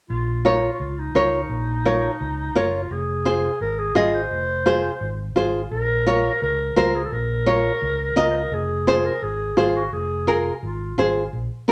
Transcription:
0.10 fingered electric bass A#1, clarinet F4
0.45 clarinet D#4, nylon-string guitar F4 A#4 C#5
0.59 clarinet E4 F4
0.80 fingered electric bass C#2, clarinet F4
0.98 clarinet D#4
1.15 fingered electric bass C#2, nylon-string guitar F4 A#4 C#5
1.49 fingered electric bass A#1
1.85 nylon-string guitar F4 A#4 C#5
2.21 fingered electric bass C#2
2.55 fingered electric bass F#1, nylon-string guitar F4 A#4 C#5, clarinet F4
2.91 fingered electric bass F1, clarinet G#4
3.25 nylon-string guitar F4 G#4 C5
3.61 fingered electric bass G#1, clarinet A#4
3.79 clarinet G#4
3.95 fingered electric bass G#1, nylon-string guitar F4 G#4 D#5, clarinet F4
4.15 clarinet C5
4.31 fingered electric bass F1
4.66 nylon-string guitar F4 G#4 C5
5.01 fingered electric bass G#1
5.36 fingered electric bass G#1, nylon-string guitar F4 G#4 C5
5.71 fingered electric bass A#1, clarinet A#4
6.07 nylon-string guitar F4 A#4 C#5
6.42 fingered electric bass C#2, clarinet A#4
6.76 fingered electric bass C#2, nylon-string guitar F4 A#4 C5, clarinet A#4
6.95 clarinet G#4
7.06 clarinet A4
7.12 fingered electric bass A#1, clarinet A#4
7.46 nylon-string guitar F4 A#4 C#5
7.82 fingered electric bass C#2
8.16 fingered electric bass C#2, nylon-string guitar F4 A#4 D#5, clarinet A#4
8.31 clarinet C5
8.35 clarinet A#4
8.51 fingered electric bass F1, clarinet G#4
8.87 nylon-string guitar F4 G#4 C5, clarinet G#4
9.05 clarinet A#4
9.22 fingered electric bass G#1, clarinet G#4
9.57 fingered electric bass G#1, nylon-string guitar F4 G#4 C5, clarinet F4
9.76 clarinet F#4
9.93 fingered electric bass F1, clarinet G#4
10.27 nylon-string guitar F4 G#4 A#4
10.63 fingered electric bass G#1, clarinet F4
10.98 fingered electric bass G#1, nylon-string guitar F4 G#4 C5
11.33 fingered electric bass A#1
11.68 nylon-string guitar C#4

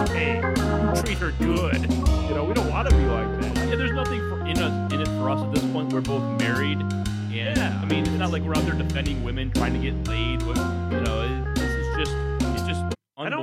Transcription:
0.06 tonewheel organ F2 A#3 A#4, kick, ride
0.42 tonewheel organ C4 G4 G#4 C5
0.56 tonewheel organ D#2 G#3, kick, snare, hi-hat pedal, ride
0.60 tonewheel organ D#4 F4 G#4
0.92 tonewheel organ F3 G#3 C4 F4
1.06 tonewheel organ C2, kick, ride
1.40 hollow-body jazz guitar A#3 D#4 E4
1.56 tonewheel organ E2, hi-hat pedal
1.72 snare
1.89 snare
2.02 tonewheel organ F2 C#4, kick, crash
2.07 tonewheel organ D#4
2.56 tonewheel organ C#2 F4, kick, snare, hi-hat pedal, ride
2.82 tonewheel organ F#4
2.90 hollow-body jazz guitar F3 G#3 D#4 G4, tonewheel organ G4, kick, ride
3.05 tonewheel organ C2
3.41 tonewheel organ G#4, snare
3.55 tonewheel organ D#2 A#4, kick, snare, hi-hat pedal, ride
3.91 tonewheel organ G#4
4.05 tonewheel organ F2, kick, ride
4.41 tonewheel organ F4
4.55 tonewheel organ G2, kick, snare, hi-hat pedal, ride
4.90 tonewheel organ D#4, ride
5.05 tonewheel organ G#2, kick, ride
5.42 tonewheel organ C4
5.56 tonewheel organ C3, kick, snare, hi-hat pedal, ride
5.90 tonewheel organ D#4, ride
6.05 tonewheel organ A#2, kick, ride
6.09 tonewheel organ C#4
6.39 tonewheel organ F4, snare, ride
6.55 tonewheel organ G2, hi-hat pedal
6.90 ride
7.05 tonewheel organ G#2, kick, ride
7.56 tonewheel organ G2, kick, snare, hi-hat pedal, ride
7.90 hollow-body jazz guitar F3 G#3 D#4 G4, ride
8.05 tonewheel organ F2, kick, ride
8.55 tonewheel organ D#2, hollow-body jazz guitar F3 G#3 D#4 G4, kick, snare, hi-hat pedal, ride
8.90 ride
9.05 tonewheel organ G1, kick, ride
9.55 tonewheel organ C2, hollow-body jazz guitar F3 G#3 D#4 G4, kick, snare, hi-hat pedal, ride
10.05 tonewheel organ A#1 E4, kick, ride
10.40 ride
10.54 tonewheel organ F2 E4, kick, snare, hi-hat pedal, ride
10.59 tonewheel organ F4
10.91 hollow-body jazz guitar A#3 C#4 G#4 C5, tonewheel organ G4
11.06 tonewheel organ C#2, kick, ride
11.46 tonewheel organ G#4
11.56 tonewheel organ C2, kick, snare, hi-hat pedal, ride
11.60 tonewheel organ A#4
11.94 tonewheel organ G#4
12.05 tonewheel organ C#2, kick, ride
12.40 snare, ride
12.44 tonewheel organ F4
12.56 tonewheel organ F2, hi-hat pedal
12.90 hollow-body jazz guitar A#3 G#4 C5, ride

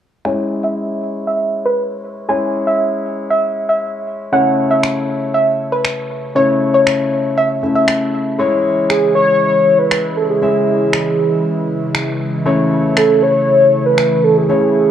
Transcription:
0.25 grand piano G#3 C#4 E4 C#5, synth pluck G#5
0.64 synth pluck E5
1.27 synth pluck E5
1.65 synth pluck B4
2.29 grand piano G#3 C#4 E4 C#5, synth pluck G#5
2.67 synth pluck E5
3.30 synth pluck E5
3.69 synth pluck E5
4.32 grand piano C#3 A3 C#4 E4 C#5, synth pluck F#5
4.71 synth pluck E5
4.83 finger snap
5.34 synth pluck E5
5.72 synth pluck B4
5.85 finger snap
6.35 grand piano C#3 A3 C#4 E4 C#5, synth pluck C#5
6.74 synth pluck C#5
6.87 finger snap
7.38 synth pluck E5
7.63 grand piano C#3 A3 C#4 E4 E5
7.75 synth pluck E5
7.88 finger snap
8.39 analog synth pad C#3 E3 G#3 E4, grand piano G#3 C#4 E4 C#5
8.90 soft synth lead G#4, finger snap
9.15 soft synth lead C#5
9.79 soft synth lead B4
9.91 finger snap
10.17 soft synth lead A4
10.30 soft synth lead G#4
10.42 grand piano G#3 C#4 E4 E5
10.93 finger snap
11.95 finger snap
12.45 grand piano C#3 A3 C#4 E4 C#5, analog synth pad A3 E4
12.97 soft synth lead A4, finger snap
13.23 soft synth lead C#5
13.86 soft synth lead B4
13.98 finger snap
14.24 soft synth lead A4
14.37 soft synth lead G#4
14.49 grand piano C#3 A3 C#4 E4 C#5

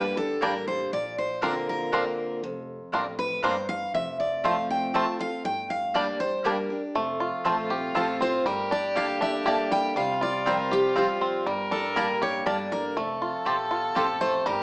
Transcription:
Already playing: upright bass G1, steel-string acoustic guitar D3 G3 A#3 D4 G4 B4
0.17 steel-string acoustic guitar D4 G4 A4
0.41 upright bass A1, steel-string acoustic guitar G3 A#3 D4 G4 A#4, five-string banjo G3 D4, mandolin A#3 G4 D5 G5
0.68 steel-string acoustic guitar C5
0.93 upright bass A#1, steel-string acoustic guitar A#2 D5
1.18 steel-string acoustic guitar C5
1.41 steel-string acoustic guitar D3 A#3 C4 F4 A#4, five-string banjo A#3 C4 D4, mandolin D4 A#4 F5 C6
1.69 steel-string acoustic guitar A#4
1.92 steel-string acoustic guitar D3 A#3 C4 F4, five-string banjo A#3 C4 D4, mandolin D4 A#4 F5 C6
2.43 upright bass F1, steel-string acoustic guitar F2
2.92 upright bass A1, steel-string acoustic guitar A2, five-string banjo A#3 C4 D4, mandolin D4 A#4 F5 C6
3.19 steel-string acoustic guitar B4
3.42 upright bass G1, steel-string acoustic guitar G2 C5, five-string banjo A#3 C4 D4, mandolin D4 A#4 F5 C6
3.69 steel-string acoustic guitar F5
3.94 upright bass F1, steel-string acoustic guitar F2 E5
4.20 steel-string acoustic guitar D5
4.44 steel-string acoustic guitar F3 A3 C4 F4 F5, five-string banjo A3 C4 F4, mandolin C4 F4 C5 A5
4.70 steel-string acoustic guitar G5
4.94 steel-string acoustic guitar F3 A3 C4 F4 A5, five-string banjo A3 C4 F4, mandolin C4 F4 C5 A5
5.19 steel-string acoustic guitar C4 F4 F5
5.45 upright bass G1, steel-string acoustic guitar G2 G5
5.70 steel-string acoustic guitar F5
5.94 steel-string acoustic guitar G3 A#3 D4 G4 D5, five-string banjo G3 D4, mandolin A#3 G4 D5 G5
6.19 steel-string acoustic guitar D4 G4 C5
6.44 steel-string acoustic guitar G3 A#3 D4 G4 A#4, five-string banjo G3 D4, mandolin A#3 G4 D5 G5
6.70 steel-string acoustic guitar D4 G4
6.95 upright bass F1, steel-string acoustic guitar F2, five-string banjo A3, fiddle F4
7.20 five-string banjo F4
7.44 upright bass A#1, steel-string acoustic guitar F3 A3 C4 F4, five-string banjo A3, mandolin C4 F4 C5 A5
7.70 steel-string acoustic guitar C4 F4, five-string banjo G4
7.95 upright bass A1, steel-string acoustic guitar F3 A3 C4 F4 A4, mandolin C4 F4 C5 A5, five-string banjo F4
8.20 five-string banjo C4, steel-string acoustic guitar C4 F4 C5
8.45 upright bass G1, steel-string acoustic guitar G2 A#4, five-string banjo G3, fiddle G4
8.71 five-string banjo D4, steel-string acoustic guitar D5
8.95 steel-string acoustic guitar G3 A#3 D4 A4 F5, mandolin A#3 G4 D5 A5, five-string banjo G4
9.21 five-string banjo D4, steel-string acoustic guitar E5
9.45 steel-string acoustic guitar G3 A#3 D4 A4 D5, mandolin A#3 G4 D5 A5, five-string banjo G4
9.71 five-string banjo G3, steel-string acoustic guitar G5
9.96 upright bass C2, steel-string acoustic guitar C3 F5, five-string banjo G3, fiddle F4
10.21 five-string banjo F4, steel-string acoustic guitar D5
10.46 steel-string acoustic guitar F3 G3 C4 G4 A#4, five-string banjo G3, mandolin C4 F4 C5 G5
10.71 five-string banjo G4, steel-string acoustic guitar G4
10.96 steel-string acoustic guitar F3 G3 C4 F4 G4, mandolin C4 F4 C5 G5, five-string banjo F4
11.21 five-string banjo C4
11.46 upright bass G1, steel-string acoustic guitar G2, five-string banjo G3, fiddle A#4
11.71 five-string banjo D4, steel-string acoustic guitar A4
11.96 upright bass A1, steel-string acoustic guitar G3 A#3 D4 A#4, five-string banjo G3, mandolin A#3 G4 D5 A5
12.22 five-string banjo G4, steel-string acoustic guitar C#5
12.46 upright bass G1, steel-string acoustic guitar G3 A#3 D4 A4 D5, mandolin A#3 G4 D5 A5, five-string banjo D4
12.72 five-string banjo D4, steel-string acoustic guitar A#4
12.96 upright bass F1, steel-string acoustic guitar F2, five-string banjo A3, fiddle A4
13.22 five-string banjo F4
13.45 upright bass A#1, steel-string acoustic guitar E2, mandolin C4 F4 C5 A5, five-string banjo G4
13.71 five-string banjo F4
13.95 upright bass A1, steel-string acoustic guitar F2 A4, mandolin C4 F4 C5 A5, five-string banjo G4
14.21 five-string banjo A3, steel-string acoustic guitar C5
14.46 upright bass G1, steel-string acoustic guitar G2 A#4, five-string banjo G3, fiddle G4

